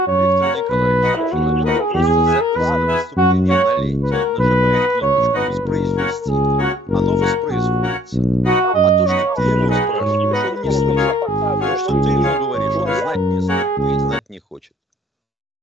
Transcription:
0.07 0.48 F#2 medium
0.07 0.56 C#5 loud
0.40 0.53 A#3 medium
0.40 0.54 C#4 soft
0.40 0.54 F#4 medium
0.54 0.70 A#4 medium
0.69 1.10 B1 medium
0.69 1.16 B4 loud
1.02 1.15 B3 medium
1.02 1.16 D#4 medium
1.02 1.16 F#4 medium
1.16 1.33 E4 medium
1.32 1.72 D#2 loud
1.32 1.65 F#4 medium
1.64 1.78 B3 medium
1.64 1.78 D#4 soft
1.64 1.78 F#4 medium
1.64 1.82 A#4 medium
1.80 1.93 G#4 medium
1.94 2.34 E2 loud
1.94 2.42 G#4 loud
2.26 2.39 B3 medium
2.26 2.39 E4 medium
2.26 2.39 G#4 medium
2.41 2.57 A#4 medium
2.55 2.95 E2 medium
2.55 3.02 B4 loud
2.87 3.00 B3 medium
2.87 3.00 E4 medium
2.87 3.01 G#4 medium
3.16 3.56 F#2 loud
3.16 3.31 F#4 loud
3.49 3.61 A#3 medium
3.49 3.62 C#4 medium
3.49 3.62 F#4 medium
3.49 3.79 C#5 loud
3.78 4.17 C#2 loud
4.02 4.14 B4 medium
4.11 4.23 A#3 medium
4.11 4.23 C#4 medium
4.11 4.23 F#4 medium
4.11 4.38 A#4 medium
4.38 4.79 B1 loud
4.38 4.97 B4 loud
4.72 4.85 B3 medium
4.72 4.85 D#4 medium
4.72 4.86 F#4 medium
5.02 5.12 C#2 medium
5.02 5.38 C#5 loud
5.17 5.32 A#1 medium
5.33 5.47 G#1 medium
5.33 5.47 B3 medium
5.33 5.47 D#4 medium
5.33 5.47 F#4 medium
5.33 5.67 B4 medium
5.48 5.61 F#1 medium
5.63 6.04 F#1 medium
5.63 6.19 A#4 medium
5.97 6.10 A#3 medium
5.97 6.10 C#4 medium
5.97 6.10 F#4 medium
6.19 6.30 A#4 medium
6.26 6.66 C#2 medium
6.26 6.60 G#4 loud
6.58 6.72 A#3 medium
6.58 6.72 C#4 medium
6.58 6.72 F#4 medium
6.58 6.74 F#4 medium
6.88 7.29 F#1 loud
6.88 7.53 A#4 medium
7.20 7.34 A#3 medium
7.20 7.34 C#4 medium
7.20 7.34 F#4 medium
7.49 7.90 A#1 medium
7.49 7.99 F#4 medium
7.83 7.96 A#3 medium
7.83 7.97 C#4 medium
7.83 7.97 F#4 medium
8.13 8.53 B1 loud
8.44 8.58 B3 medium
8.44 8.59 D#4 medium
8.44 8.59 F#4 medium
8.44 8.73 F#4 loud
8.74 9.16 F#2 medium
8.74 9.08 D#5 loud
9.06 9.22 B3 medium
9.06 9.22 D#4 soft
9.06 9.22 F#4 medium
9.06 9.35 C#5 medium
9.36 9.79 B1 loud
9.36 9.70 B4 medium
9.69 9.84 B3 medium
9.69 9.84 D#4 medium
9.69 9.85 F#4 medium
9.69 10.01 G#4 medium
9.99 10.42 G#2 medium
9.99 10.34 C#5 medium
10.32 10.47 B3 medium
10.32 10.47 D#4 soft
10.32 10.47 F#4 medium
10.32 10.55 B4 medium
10.55 10.64 B4 medium
10.63 11.05 C#2 loud
10.63 11.28 A#4 medium
10.96 11.10 G#3 medium
10.96 11.10 C#4 medium
10.96 11.11 F4 medium
11.26 11.68 G#1 medium
11.26 11.62 G#4 medium
11.60 11.74 G#3 soft
11.60 11.74 C#4 soft
11.60 11.74 F4 medium
11.60 11.90 F#4 medium
11.88 12.30 C#2 loud
11.88 12.52 G#4 medium
12.23 12.37 G#3 medium
12.23 12.37 C#4 medium
12.23 12.37 F4 medium
12.53 12.94 G#1 medium
12.53 12.87 C#5 medium
12.85 12.99 G#3 medium
12.85 12.99 C#4 soft
12.85 12.99 F4 medium
12.85 13.16 B4 medium
13.14 13.56 F#2 medium
13.14 13.40 A#4 medium
13.41 13.51 A#4 medium
13.48 13.62 A#3 medium
13.48 13.62 C#4 medium
13.48 13.62 F#4 medium
13.48 13.78 G#4 medium
13.77 14.18 C#2 medium
13.77 14.13 G#4 medium
14.11 14.19 A#3 medium
14.11 14.19 C#4 medium
14.11 14.19 F#4 medium

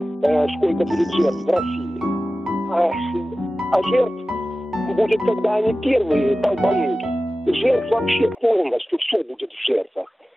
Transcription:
0.00 0.21 G3 soft
0.00 0.21 B3 soft
0.00 0.21 G4 soft
0.00 0.24 E5 medium
0.25 0.68 E2 soft
0.25 0.91 G5 medium
0.69 1.09 G3 soft
0.69 1.09 C#4 soft
0.69 1.09 E4 soft
0.90 1.13 A5 medium
1.12 1.53 G3 soft
1.12 1.53 C#4 soft
1.12 1.53 E4 soft
1.12 1.57 C#6 medium
1.56 2.00 E2 soft
1.56 2.01 E6 medium
2.01 2.43 G3 soft
2.01 2.43 C#4 soft
2.01 2.43 E4 soft
2.01 2.47 C#6 medium
2.46 2.88 G3 soft
2.46 2.89 C#4 soft
2.46 2.89 E4 soft
2.46 2.92 B5 medium
2.91 3.36 E2 medium
2.91 3.59 A#5 medium
3.37 3.79 F#3 soft
3.37 3.79 C#4 soft
3.37 3.79 F#4 soft
3.59 3.83 B5 medium
3.84 4.25 F#3 soft
3.84 4.25 C#4 soft
3.84 4.25 F#4 soft
3.84 4.29 C#6 medium
4.29 4.73 D2 medium
4.29 4.74 B5 medium
4.73 5.17 F#3 soft
4.73 5.17 B3 soft
4.73 5.17 F#4 soft
4.73 5.20 A5 medium
5.20 5.62 F#3 soft
5.20 5.63 B3 soft
5.20 5.63 F#4 soft
5.20 5.66 B5 medium
5.66 6.11 D#2 medium
6.11 6.55 F#3 soft
6.11 6.55 B3 soft
6.11 6.55 A4 soft
6.11 6.58 D#5 medium
6.58 7.00 F#3 soft
6.58 7.00 B3 soft
6.58 7.01 A4 soft
6.58 6.65 F#5 medium
6.67 6.73 E5 medium
6.71 7.04 F#5 medium
7.03 7.49 E2 soft
7.03 7.74 E5 medium
7.50 7.96 E3 soft
7.50 7.96 D4 soft
7.50 7.97 G4 soft
7.73 7.99 D5 medium
7.98 8.35 F#2 soft
7.98 8.35 E3 soft
7.98 8.35 C#4 soft
7.98 8.35 F#4 soft
7.98 8.35 A#4 medium

